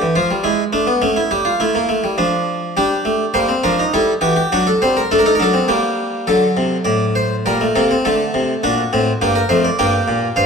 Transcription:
harpsichord
0.02 E3
0.16 F3 F4
0.31 G3
0.44 G#3 E4
0.73 A3 D4
0.87 B3
1.02 A3 C#4
1.16 E4
1.31 G3 G4
1.45 F4
1.60 A3 E4
1.75 A#3
1.89 A3
2.04 G3
2.18 F3 D4
2.77 G3 D4 G4
3.05 A3
3.34 G3 A#3 C5
3.49 C4
3.64 F3 D4 A#4
3.79 D#4
3.94 G3 E4 A4
4.21 E3 F#4 G4
4.36 G4
4.52 F#3 D4 F#4
4.67 A4
4.82 G3 C4 C5
4.97 A#4
5.11 A3 D4 A4
5.19 A#4
5.26 D#4 A4
5.35 A#4
5.39 F#3 D4 A4
5.53 C4
5.68 G3 A#3 G4
6.27 D3 F#3 A4
6.57 C3
6.85 A2 D5
7.15 C5
7.46 A#2 G3 A#4
7.61 A3
7.76 C3 A#3 A4
7.91 C4
8.05 D3 A3 A4
8.34 C3
8.63 A#2 D4 F#4
8.93 A2 C4
9.21 G2 A#3 G4
9.36 A#4
9.49 F2 A3 C5
9.64 D5
9.79 G2 A#3 G4 G5
10.08 A#2
10.36 G2 C5 F5

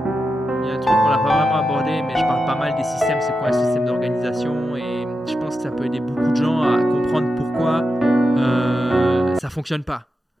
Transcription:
grand piano
Already playing: E2 C3 E3 E4 C5
0.05 G3
0.48 C4
0.87 A2 C5 A5
1.30 E3 G5
1.75 C4
2.15 E3 F#5
2.59 E4
3.01 A4 E5
3.45 B2 F#4 D#5
3.91 F#3
4.36 B3
4.81 F#3
5.27 D#4
5.72 B3
6.17 B2 B3 D4
6.63 F#3 D4 F#4
7.11 B2
7.54 F#3 B3 E4
8.01 B2 B3 D4
8.47 F#3
8.90 F#2 C#4 F#4

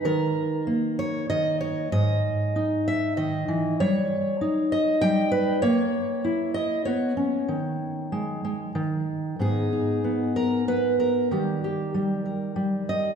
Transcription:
steel-string acoustic guitar
0.05 D#3 A#4
0.67 A#3
0.99 C#5
1.30 D#3 D#5
1.61 C#5
1.92 G#2 D#5
2.56 D#4
2.88 E5
3.17 D#3 D#5
3.48 E3
3.80 G3 C#5
4.41 D#4
4.72 D#5
5.01 G3 G5
5.32 B4
5.62 A#3 C#5
6.24 E4
6.54 D#5
6.85 B3 C#5
7.17 C#4
7.48 D#3
8.12 G#3
8.45 G#3
8.75 D#3
9.39 G#2 B3 D#4 G#4
9.73 D#4
10.04 B3
10.36 A#4
10.68 B3 B4
11.00 A#4
11.31 D#3 G3 G4
11.64 G4
11.94 G3
12.25 A#4
12.56 G3
12.89 D#5

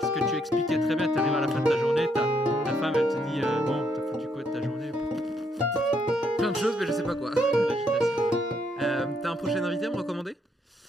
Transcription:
steel-string acoustic guitar
Already playing: D#3 A#4
0.03 G4
0.21 G4
0.25 G3
0.52 F4
0.69 D#4
0.75 A#2
0.99 D#4
1.17 G4
1.23 C#3
1.48 G4
1.54 C3
1.66 A#4
1.73 A#2
1.97 G#4
2.15 G#4
2.21 C3
2.46 F4
2.50 D3
2.65 D#3 G4
2.69 G3 C#4 D#4
2.94 A#4
3.17 C#3
3.43 A4
3.48 D#3
3.66 F3 C4 D#4
4.14 C4
4.46 D#4
4.63 C3
4.93 D#4
5.11 C4
5.59 A#2 F5
5.76 C#5
5.93 G#4
6.07 F3 A#4
6.23 G#4
6.39 F4
6.55 F3 G#4
6.88 D4
7.05 F3
7.36 C#5
7.53 A#2 A#4
7.70 G#4
7.87 C#5
8.00 F3 A#4
8.18 G#4
8.32 F4
8.51 F3
8.81 D4
8.99 F3
9.45 A#2 D4
9.94 F3

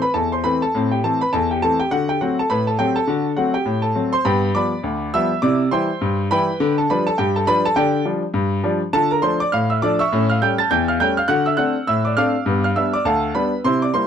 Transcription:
grand piano
0.02 B4 B5
0.14 E2 A4 A5
0.32 C5 C6
0.44 E3 A3 C4 B4 B5
0.62 A4 A5
0.75 A2 C4
0.91 G4 G5
1.04 E3 A3 C4 A4 A5
1.21 B4 B5
1.33 E2 A4 A5
1.51 G4 G5
1.62 E3 A3 C4 A4 A5
1.80 G4 G5
1.91 D3 F#4 F#5
2.09 G4 G5
2.21 F#3 A3 C4 F#4 F#5
2.39 A4 A5
2.50 A2 B4 B5
2.67 A4 A5
2.79 F#3 A3 C4 G4 G5
2.96 A4 A5
3.07 D3 F#4
3.37 F#3 A3 C4 F#4 F#5
3.54 G4 G5
3.66 A2
3.82 A4 A5
3.95 F#3 A3 C4
4.13 C5 C6
4.25 G2 B3 B4 G5 B5
4.55 F3 G3 B3 D5 B5 D6
4.84 D2
5.14 F3 G3 B3 E5 E6
5.42 C3 E4 D5 D6
5.71 E3 G3 E4 C5 G5 C6
6.01 G2
6.31 E3 G3 E4 B4 G5 B5
6.60 D3
6.78 A4 A5
6.90 F3 G3 D4 B4 B5
7.07 A4 A5
7.18 G2 G4 G5
7.36 A4 A5
7.47 F3 G3 D4 B4 B5
7.65 A4 A5
7.76 D3 G4 D5 G5
8.05 F3 G3 D4
8.34 G2
8.63 F3 G3 D4
8.93 D3 F4 A4 A5
9.11 A#4 A#5
9.22 F3 A3 D4 C5 C6
9.40 D5 D6
9.52 A2 F5 F6
9.70 E5 E6
9.82 F3 A3 D4 D5 D6
9.99 E5 C#6 E6
10.13 A2 C#4
10.30 F5 F6
10.42 G3 A3 C#4 G5 G6
10.58 A5 A6
10.71 E2 G5 G6
10.88 F5 F6
11.00 G3 A3 C#4 G5 G6
11.17 F5 F6
11.28 D3 F#4 F#5 F#6
11.46 E5 E6
11.57 A3 C4 D4 F#5 F#6
11.87 A2 E5 E6
12.05 D5 D6
12.17 A3 C4 D4 F5 D6 F6
12.46 G2 B3
12.64 F5 F6
12.76 G3 B3 D4 E5 E6
12.94 D5 D6
13.05 D2 A4 F5 A5
13.35 G3 B3 D4 B4 B5
13.65 C3 E4 C5 C6
13.82 D5 D6
13.94 G3 A#3 E4 C5 C6

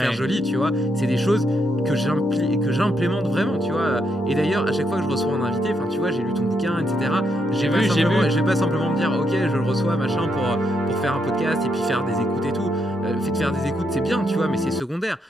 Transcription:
analog synth pad
0.05 A#2 G3 C4 D4 A#4
3.33 G2 A#3 F4 A4
6.62 A#2 G3 C4 D4 A#4
9.91 G2 G3 A#3 F4 A4
13.20 F2 F3 E4

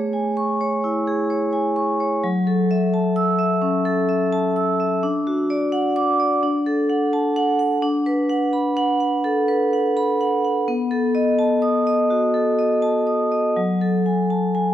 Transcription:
vibraphone
Already playing: A3 G#4 C#5
0.13 G#5
0.37 C#6
0.61 C#5
0.84 E4
1.08 G#4
1.30 C#5
1.53 G#5
1.76 C#6
2.00 C#5
2.24 F#3
2.47 A4
2.71 E5
2.94 A5
3.16 E6
3.39 E5
3.62 C#4
3.85 A4
4.09 E5
4.33 A5
4.56 E6
4.80 E5
5.03 D4
5.27 F#4
5.50 D5
5.72 F#5
5.96 D6
6.20 D5
6.43 D4
6.66 A4
6.90 F#5
7.13 A5
7.36 F#5
7.59 F#5
7.82 D4
8.06 B4
8.29 F#5
8.53 B5
8.77 F#5
9.00 F#5
9.24 A4
9.48 B4
9.73 F#5
9.97 B5
10.21 F#5
10.45 F#5
10.68 B3
10.91 A4
11.15 D#5
11.39 A5
11.62 D#6
11.87 D#5
12.10 F#4
12.34 A4
12.59 D#5
12.82 A5
13.07 D#6
13.32 D#5
13.57 F#3
13.81 A4
14.06 G#5
14.30 A5
14.55 G#5

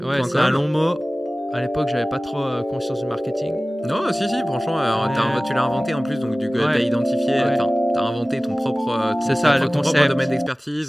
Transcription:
vibraphone
Already playing: F3 A3 F4 G4
0.23 F4 C5
0.48 D4
0.62 F4
0.74 A4 D5
0.88 F4
1.01 A4 E5
1.13 F4
1.26 D4 F5
1.38 G4
1.51 A4 D5
1.63 G4
1.75 A4 F5
1.89 G4
2.01 D4 G5
2.14 G4
2.26 A4 E5
2.38 G4
2.52 A4 C#5
2.64 G4
2.77 F#4 B4
2.90 G4
3.03 A4
3.17 G4
3.29 A4 D5
3.42 G4
3.55 A3
3.68 G4
3.79 E4 E5
3.93 G4
4.05 E4 F5
4.17 G4
4.29 F4 G5
4.42 E4
4.54 G4 E5
4.67 E4
4.79 G4 G5
4.91 E4
5.03 A3 A#5
5.16 D4
5.27 D5 G5
5.40 C5
5.52 D5 F5
5.65 C5
5.77 A3 E5
5.89 C4
6.01 C5
6.14 G4
6.27 C5
6.39 G4
6.51 A#3
6.64 C4
6.77 C5 D5
6.90 F4
7.02 C5 E5
7.13 F4
7.27 E4 F5
7.38 F4
7.51 C5 D5
7.63 F4
7.76 C5 F5
7.88 F4
8.01 A#3
8.13 C4
8.25 C5 E5
8.37 A4
8.50 C5 G5
8.63 A4
8.76 A#3 A5
8.87 D4
9.00 F4 F5
9.13 D4
9.26 F4 C5
9.37 D4
9.50 F3
9.62 D4
9.75 C4 D5
9.88 D4
10.01 C4 E5
10.13 D4
10.27 C4 F5
10.40 C4

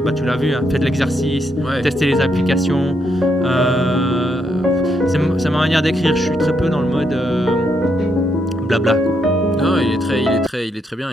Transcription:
grand piano
Already playing: F#2 D#3 B3 G#4 A#4
0.04 D#3
0.24 B3
0.42 G#4
0.61 F#2
0.81 D#3
1.00 B3
1.18 G#4
1.57 D#3
1.76 B3
1.95 G#4
2.12 F#2 A#4
2.31 F#3
2.51 C#4
2.67 F4
3.04 F#3
3.22 C#4 C#5
3.40 F4
3.57 C#3 D#5
3.77 F#3
3.94 C#4
4.11 F4
4.47 F#3
4.64 C#4 C#5
4.83 F4
5.00 F#2 B4
5.20 F#3
5.38 B3
5.54 D#4
5.89 F#3
6.05 B3 A#4
6.26 D#4
6.40 D#3 B4
6.59 F#3
6.78 B3
6.95 D#4
7.30 F#3
7.47 B3 A#4
7.66 D#4
7.82 F#2 B4
7.99 G#3
8.16 C#4
8.34 E4
8.70 G#3
8.86 C#4 C#5
9.06 E4
9.24 F#2 D#5
9.43 G#3
9.60 C#4
9.77 E4
10.12 G#3
10.26 C#4 E5

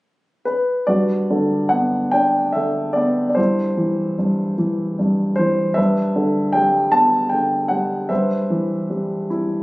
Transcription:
grand piano
0.45 B4
0.87 G2 F#4 B4 D5
1.30 D3
1.69 B3 F#5
2.11 D4 G5
2.53 D3 E5
2.93 B3 D5
3.29 D5
3.35 G2 E4 C5
3.77 E3
4.19 G2
4.58 E3
4.99 G2
5.36 E3 C5
5.74 G2 B4 E5
6.16 D3
6.53 G3 G5
6.92 B3 A5
7.29 D3 G5
7.68 G3 F#5
8.09 G2 B4 C5 E5
8.50 E3
8.90 G3
9.30 E4

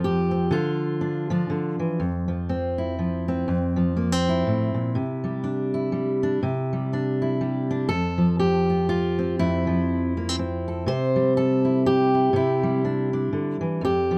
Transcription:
steel-string acoustic guitar
Already playing: F2 F3 C4 F4
0.04 G4
0.31 C4
0.51 D3 F4
1.01 D4
1.30 F3 D4
1.50 D3
1.79 E3
2.00 F2
2.28 F3
2.49 C4
2.78 E4
2.99 F3
3.28 C4
3.48 F2
3.76 F3
3.97 A#3
4.12 C4
4.29 E4
4.47 A2
4.74 A#2
4.95 C3
5.24 G3
5.44 D4
5.74 E4
5.92 G3
6.23 D4
6.43 C3
6.73 G3
6.93 D4
7.22 E4
7.41 G3
7.71 D4
7.89 F2 A4
8.18 F3
8.39 G4
8.70 F4
8.89 F4
9.19 C4
9.39 F2 E4
9.67 F3
10.17 A#3
10.29 C4
10.39 C4
10.68 A4
10.86 C3 C5
11.16 G3
11.37 A4
11.65 E4
11.86 G4
12.14 E4
12.33 C3 E4
12.63 G3
12.85 D4
13.13 D4
13.33 D3
13.61 E3
13.81 F2 G4
14.11 F3

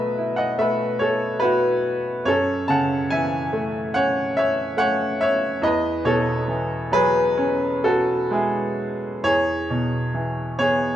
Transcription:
grand piano
Already playing: B2 F#3 A3 F#4 B4 D#5 E5
0.18 E4
0.36 D#5 F#5
0.58 A3 B4 E5
0.99 A4 C#5
1.40 E4 F#4 B4
2.25 F#2 A4 C#5
2.68 C#3 F#5 A5
3.10 E3 E5 G#5
3.53 A3
3.94 C#4 C#5 F#5
4.37 C#5 E5
4.77 A3 C#5 F#5
5.21 C#5 E5
5.62 E2 B4 D#5
6.05 B2 A4 C#5
6.48 E3
6.92 F#3 G#4 B4
7.37 C#4
7.84 F#4 A4
8.31 G#3 E4 G#4
9.23 E2 G#4 C#5
9.70 B2
10.14 E3
10.59 B3 G#4 C#5

